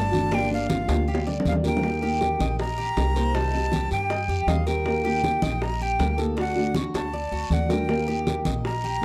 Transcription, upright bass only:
0.00 0.83 G1 medium
0.88 1.41 D2 medium
1.45 2.34 D#2 medium
2.39 2.93 A#1 medium
2.97 3.86 C2 medium
3.91 4.27 G2 medium
4.28 4.46 F2 medium
4.47 5.36 D#2 medium
5.42 5.95 A#1 medium
5.99 6.88 D2 medium
6.94 7.30 D2 medium
7.32 7.49 D2 medium
7.50 8.39 D#2 medium
8.45 8.98 A#1 medium

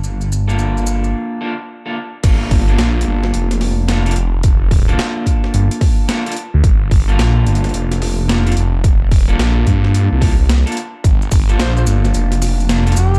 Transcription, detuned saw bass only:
0.00 1.14 G1 medium
2.24 2.77 G1 loud
2.79 3.05 A#1 loud
3.07 3.32 G1 loud
3.34 4.15 F1 loud
4.17 4.97 F1 loud
5.54 5.69 G1 loud
6.54 6.62 D2 loud
6.64 7.17 G1 loud
7.19 7.45 A#1 loud
7.46 7.72 G1 loud
7.74 8.55 F1 loud
8.57 9.14 F1 loud
9.14 9.38 E1 loud
9.39 9.65 A#1 loud
9.67 10.09 G2 loud
10.12 10.37 C2 medium
10.40 10.64 C2 loud
11.04 11.58 G1 loud
11.60 11.85 A#1 loud
11.87 12.13 G1 loud
12.15 12.96 F1 loud
12.97 13.19 F1 loud

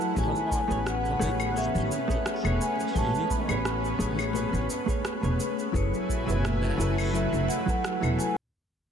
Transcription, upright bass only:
0.16 0.31 A1 loud
0.70 1.15 A1 medium
1.22 1.68 A1 medium
1.75 1.87 A1 medium
2.44 2.57 E1 medium
2.95 3.10 A1 loud
3.49 3.94 A1 medium
3.99 4.47 A1 medium
4.53 4.66 A1 medium
5.23 5.36 E1 medium
5.74 5.89 F#1 loud
6.27 6.73 F#1 medium
6.78 7.26 F#1 medium
7.33 7.45 F#1 loud
8.02 8.15 E1 loud

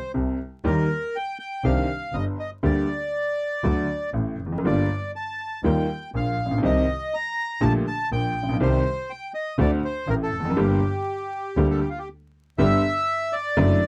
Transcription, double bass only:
0.15 0.36 C2 soft
0.64 0.85 D#2 medium
1.64 1.85 C2 medium
2.13 2.34 G1 soft
2.63 2.84 D2 medium
3.64 3.85 D2 medium
4.13 4.35 A1 soft
4.39 4.64 F1 soft
4.64 4.85 G1 medium
5.63 5.84 D#2 medium
6.14 6.34 A#1 soft
6.38 6.62 A#1 soft
6.62 6.83 C2 medium
7.61 7.82 A#1 medium
8.11 8.31 A#1 soft
8.35 8.59 A#1 soft
8.60 8.80 C2 medium
9.58 9.79 D2 medium
10.07 10.28 A1 soft
10.33 10.56 F1 soft
10.57 10.78 G1 medium
11.57 11.78 D2 medium
12.59 12.80 G1 medium
13.57 13.78 F#1 medium

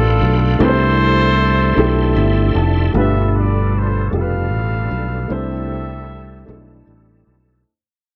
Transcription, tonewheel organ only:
0.00 2.92 A4 medium
0.00 0.59 F5 medium
0.00 0.57 G5 medium
0.00 0.59 B5 medium
0.61 2.93 D5 medium
0.61 2.93 E5 medium
0.61 2.93 C6 medium
2.95 5.28 B2 medium
2.95 7.62 G3 medium
2.95 5.28 D4 medium
2.95 5.28 F4 medium
2.95 7.61 A4 medium
5.31 7.64 C4 medium
5.31 7.64 D4 medium
5.31 7.64 E4 medium

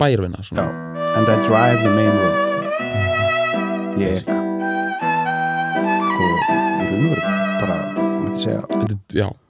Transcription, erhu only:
0.96 1.49 D5 medium
1.53 1.86 E5 medium
1.85 2.63 D5 medium
2.65 4.08 E5 medium
4.62 4.98 G5 medium
5.01 5.24 A5 medium
5.26 5.83 G5 medium
5.86 6.01 A5 medium
6.02 6.11 D6 medium
6.10 6.43 B5 medium
6.42 6.81 A5 medium
6.80 8.28 E5 medium

